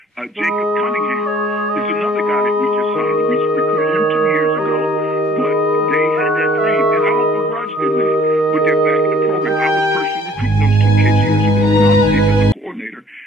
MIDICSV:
0, 0, Header, 1, 10, 480
1, 0, Start_track
1, 0, Key_signature, 5, "minor"
1, 0, Tempo, 873362
1, 211, Time_signature, 3, 2, 24, 8
1, 1171, Tempo, 809717
1, 5011, Tempo, 859599
1, 5491, Tempo, 917431
1, 5971, Tempo, 826446
1, 7211, End_track
2, 0, Start_track
2, 0, Title_t, "Flute section"
2, 0, Program_c, 0, 73
2, 209, Note_on_c, 0, 83, 27
2, 435, Note_off_c, 0, 83, 0
2, 452, Note_on_c, 0, 85, 27
2, 696, Note_off_c, 0, 85, 0
2, 700, Note_on_c, 0, 87, 26
2, 1167, Note_on_c, 0, 83, 27
2, 1173, Note_off_c, 0, 87, 0
2, 1650, Note_off_c, 0, 83, 0
2, 1653, Note_on_c, 0, 85, 27
2, 1894, Note_on_c, 0, 87, 27
2, 1897, Note_off_c, 0, 85, 0
2, 2622, Note_off_c, 0, 87, 0
2, 2628, Note_on_c, 0, 82, 29
2, 2925, Note_off_c, 0, 82, 0
2, 3107, Note_on_c, 0, 83, 31
2, 3569, Note_off_c, 0, 83, 0
2, 3583, Note_on_c, 0, 85, 37
2, 4056, Note_off_c, 0, 85, 0
2, 4062, Note_on_c, 0, 83, 36
2, 4292, Note_off_c, 0, 83, 0
2, 4294, Note_on_c, 0, 87, 35
2, 5494, Note_off_c, 0, 87, 0
2, 5496, Note_on_c, 0, 82, 34
2, 5789, Note_off_c, 0, 82, 0
2, 7211, End_track
3, 0, Start_track
3, 0, Title_t, "Violin section"
3, 0, Program_c, 1, 48
3, 5492, Note_on_c, 1, 79, 51
3, 5950, Note_off_c, 1, 79, 0
3, 5976, Note_on_c, 1, 80, 43
3, 6700, Note_off_c, 1, 80, 0
3, 6705, Note_on_c, 1, 82, 52
3, 6933, Note_off_c, 1, 82, 0
3, 6938, Note_on_c, 1, 80, 50
3, 7211, Note_off_c, 1, 80, 0
3, 7211, End_track
4, 0, Start_track
4, 0, Title_t, "Oboe"
4, 0, Program_c, 2, 68
4, 214, Note_on_c, 2, 75, 27
4, 696, Note_on_c, 2, 73, 26
4, 705, Note_off_c, 2, 75, 0
4, 931, Note_on_c, 2, 75, 29
4, 939, Note_off_c, 2, 73, 0
4, 1649, Note_off_c, 2, 75, 0
4, 1652, Note_on_c, 2, 75, 27
4, 2149, Note_on_c, 2, 73, 30
4, 2158, Note_off_c, 2, 75, 0
4, 2627, Note_on_c, 2, 75, 30
4, 2636, Note_off_c, 2, 73, 0
4, 3105, Note_off_c, 2, 75, 0
4, 3107, Note_on_c, 2, 75, 33
4, 3570, Note_on_c, 2, 78, 35
4, 3579, Note_off_c, 2, 75, 0
4, 3812, Note_on_c, 2, 76, 43
4, 3820, Note_off_c, 2, 78, 0
4, 4045, Note_on_c, 2, 75, 35
4, 4053, Note_off_c, 2, 76, 0
4, 4362, Note_off_c, 2, 75, 0
4, 4522, Note_on_c, 2, 75, 39
4, 5491, Note_on_c, 2, 79, 33
4, 5499, Note_off_c, 2, 75, 0
4, 5793, Note_off_c, 2, 79, 0
4, 7211, End_track
5, 0, Start_track
5, 0, Title_t, "Viola section"
5, 0, Program_c, 3, 48
5, 6466, Note_on_c, 3, 71, 38
5, 7211, Note_off_c, 3, 71, 0
5, 7211, End_track
6, 0, Start_track
6, 0, Title_t, "Clarinet"
6, 0, Program_c, 4, 71
6, 204, Note_on_c, 4, 68, 32
6, 2143, Note_on_c, 4, 70, 29
6, 2151, Note_off_c, 4, 68, 0
6, 2622, Note_off_c, 4, 70, 0
6, 2626, Note_on_c, 4, 67, 31
6, 2861, Note_off_c, 4, 67, 0
6, 2868, Note_on_c, 4, 67, 31
6, 3105, Note_on_c, 4, 68, 38
6, 3113, Note_off_c, 4, 67, 0
6, 3340, Note_on_c, 4, 70, 34
6, 3349, Note_off_c, 4, 68, 0
6, 3594, Note_on_c, 4, 68, 33
6, 3603, Note_off_c, 4, 70, 0
6, 4375, Note_off_c, 4, 68, 0
6, 4529, Note_on_c, 4, 67, 45
6, 4772, Note_on_c, 4, 70, 38
6, 4781, Note_off_c, 4, 67, 0
6, 5011, Note_on_c, 4, 68, 39
6, 5020, Note_off_c, 4, 70, 0
6, 5259, Note_on_c, 4, 67, 43
6, 5267, Note_off_c, 4, 68, 0
6, 5492, Note_off_c, 4, 67, 0
6, 5495, Note_on_c, 4, 67, 35
6, 5789, Note_off_c, 4, 67, 0
6, 7211, End_track
7, 0, Start_track
7, 0, Title_t, "Violin section"
7, 0, Program_c, 5, 48
7, 6221, Note_on_c, 5, 63, 27
7, 6223, Note_on_c, 5, 71, 26
7, 6689, Note_off_c, 5, 63, 0
7, 6690, Note_off_c, 5, 71, 0
7, 6700, Note_on_c, 5, 63, 28
7, 6701, Note_on_c, 5, 71, 32
7, 7164, Note_off_c, 5, 63, 0
7, 7164, Note_off_c, 5, 71, 0
7, 7172, Note_on_c, 5, 63, 33
7, 7173, Note_on_c, 5, 71, 37
7, 7211, Note_off_c, 5, 63, 0
7, 7211, Note_off_c, 5, 71, 0
7, 7211, End_track
8, 0, Start_track
8, 0, Title_t, "Bassoon"
8, 0, Program_c, 6, 70
8, 206, Note_on_c, 6, 56, 27
8, 1636, Note_off_c, 6, 56, 0
8, 1657, Note_on_c, 6, 51, 32
8, 4340, Note_off_c, 6, 51, 0
8, 4524, Note_on_c, 6, 51, 42
8, 5772, Note_off_c, 6, 51, 0
8, 7211, End_track
9, 0, Start_track
9, 0, Title_t, "Cello section"
9, 0, Program_c, 7, 48
9, 5974, Note_on_c, 7, 44, 34
9, 6406, Note_off_c, 7, 44, 0
9, 6460, Note_on_c, 7, 44, 34
9, 6878, Note_off_c, 7, 44, 0
9, 6937, Note_on_c, 7, 44, 35
9, 7211, Note_off_c, 7, 44, 0
9, 7211, End_track
10, 0, Start_track
10, 0, Title_t, "Double bass section"
10, 0, Program_c, 8, 48
10, 5973, Note_on_c, 8, 32, 35
10, 6405, Note_off_c, 8, 32, 0
10, 6466, Note_on_c, 8, 32, 36
10, 6881, Note_off_c, 8, 32, 0
10, 6936, Note_on_c, 8, 32, 40
10, 7211, Note_off_c, 8, 32, 0
10, 7211, End_track
0, 0, End_of_file